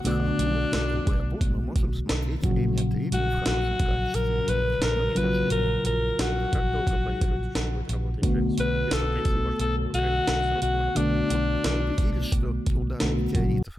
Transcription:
<<
  \new Staff \with { instrumentName = "Alto saxophone" } { \time 4/4 \key b \minor \tempo 4 = 88 d'2 r2 | r8 fis'8 fis'4 ais'8 b'8 ais'8 b'8 | ais'8 ais'8 fis'2~ fis'8 r8 | r8 b'8 a'4 a'8 fis'4 fis'8 |
d'2 r2 | }
  \new Staff \with { instrumentName = "FM electric piano" } { \time 4/4 \key b \minor <d a b fis'>2.~ <d a b fis'>8 <ais, cis fis fis'>8~ | <ais, cis fis fis'>2.~ <ais, cis fis fis'>8 <ais, cis fis eis' fis'>8~ | <ais, cis fis eis' fis'>2.~ <ais, cis fis eis' fis'>8 r8 | <d a b fis'>1 |
<d a b fis'>2. <d a b fis'>8 <ais, cis fis fis'>8 | }
  \new Staff \with { instrumentName = "Fingered electric bass" } { \clef bass \time 4/4 \key b \minor b,,8 b,,8 b,,8 b,,8 b,,8 b,,8 b,,8 ais,,8~ | ais,,8 ais,,8 ais,,8 ais,,8 ais,,8 ais,,8 ais,,8 ais,,8 | ais,,8 ais,,8 ais,,8 ais,,8 ais,,8 ais,,8 ais,,8 ais,,8 | b,,8 b,,8 b,,8 b,,8 b,,8 b,,8 b,,8 b,,8 |
b,,8 b,,8 b,,8 b,,8 b,,8 b,,8 b,,8 ais,,8 | }
  \new DrumStaff \with { instrumentName = "Drums" } \drummode { \time 4/4 hh8 hh8 <hh sn>8 <hh bd>8 <hh bd>8 <hh bd>8 <hh sn>8 <hh bd>8 | hh8 hh8 <hh sn>8 <hh bd>8 hh8 hh8 <hh sn>8 hh8 | hh8 hh8 <hh sn>8 <hh bd>8 <hh bd>8 <hh bd>8 <hh sn>8 hh8 | <hh bd>8 hh8 <hh sn>8 <hh bd>8 hh8 hh8 <hh sn>8 hh8 |
hh8 hh8 <hh sn>8 <hh bd>8 <hh bd>8 <hh bd>8 <hh sn>8 <hh bd>8 | }
>>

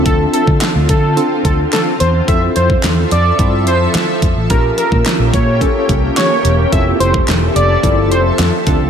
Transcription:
<<
  \new Staff \with { instrumentName = "Analog synth lead" } { \time 4/4 \key f \major \tempo 4 = 108 a'8 a'8 r8 a'8. r16 a'16 r16 a'16 r16 c''16 r16 | e''8 c''8 r8 d''8. r16 c''16 r4 r16 | bes'8 bes'8 r8 des''4 r8 des''8. r16 | e''8 c''8 r8 d''8. r16 c''16 r4 r16 | }
  \new Staff \with { instrumentName = "Synth keys" } { \time 4/4 \key f \major <c' d' f' a'>4 r4 <c' d' f' a'>4. r8 | <c' e' f' a'>4. r8 <c' e' f' a'>4. r8 | <des' f' g' bes'>4. r8 <des' f' g' a'>4. r8 | <c' e' f' a'>4. r8 <c' e' f' a'>4. <c' d' f' a'>8 | }
  \new Staff \with { instrumentName = "Ambient pad" } { \time 4/4 \key f \major <d c' f'>1 | <f a' e''>1 | <bes des' g'>1 | <f a' e''>2.~ <f a' e''>8 <d c' f'>8 | }
  \new Staff \with { instrumentName = "Fingered electric bass" } { \clef bass \time 4/4 \key f \major d,8 r16 d16 r16 d,16 d8. r16 d,8 r8 e,8 | f,8 f,8 e,8 f,8 g,8 f,8 f16 r16 f,16 a,,16 | bes,,8 r16 bes,16 r16 bes,,16 bes,8. r16 c,8 r8 e,,8 | f,,8 f,,8 e,,8 f,,8 g,,8 f,,8 f,16 r16 d,16 des,16 | }
  \new DrumStaff \with { instrumentName = "Drums" } \drummode { \time 4/4 <hh bd>8 hh16 bd16 <hc hh sn>8 <hh bd>8 hh8 <hh bd>8 <hc hh sn>8 hh8 | <hh bd>8 hh16 bd16 <hc hh sn>8 hh8 <hh bd>8 hh8 <hc hh sn>8 <hh bd>8 | <hh bd>8 hh16 bd16 <hc hh sn>8 <hh bd>8 <hh bd>8 <hh bd>8 <hc hh sn>8 hh8 | <hh bd>8 hh16 bd16 <hc hh sn>8 hh8 <hh bd>8 hh8 <hc hh sn>8 <hh bd>8 | }
>>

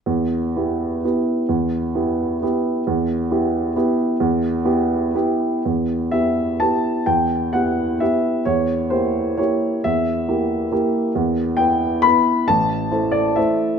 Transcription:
\new Staff \with { instrumentName = "Grand piano" } { \time 3/4 \key e \minor \tempo 4 = 130 << { r2. | r2. | r2. | r2. |
r4 e''4 a''4 | g''4 fis''4 e''4 | cis''4 c''4 cis''4 | e''2. |
r4 g''4 b''4 | a''4. d''8 e''4 | } \\ { e,4 <b e' g'>4 <b e' g'>4 | e,4 <b e' g'>4 <b e' g'>4 | e,4 <b e' g'>4 <b e' g'>4 | e,4 <b e' g'>4 <b e' g'>4 |
e,4 <b e' g'>4 <b e' g'>4 | e,4 <b e' g'>4 <b e' g'>4 | e,4 <bes e' g'>4 <bes e' g'>4 | e,4 <bes e' g'>4 <bes e' g'>4 |
e,4 <b e' b'>4 <b e' b'>4 | a,,4 <a e' c''>4 <a e' c''>4 | } >> }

